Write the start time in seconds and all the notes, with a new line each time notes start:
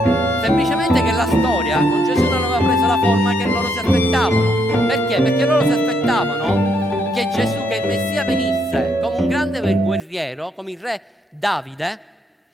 Already playing: A3 G4 C#5
0.05 E2 F5
0.47 C#2 E4 G5
0.90 E2 A5
1.29 D2 A3 F4 D5
1.33 D2 A#5
1.75 D3 A5
2.16 E2 G4 C5 C6
2.60 F2 A5
3.03 G2 A#5
3.45 E2 C6
3.84 A3 F4 A4 C5
3.88 F2 D6
4.31 A2 C6
4.69 A#3 D4 D5
4.74 A#2 A#4 F5
5.17 C3 D5
5.60 D3 E5
6.04 A#2 F5
6.44 A#3 D4 D5
6.48 G2 D5 G5
6.57 A5
6.66 G5
6.74 A5
6.82 G5
6.90 G3 A5
6.99 G5
7.06 A5
7.15 G5
7.34 A2 A3 C#4 A4 C#5 E5
7.39 A2
7.82 G2
8.28 F2 E5
8.74 E2 C#5
9.19 F2 D5
9.63 G2 E5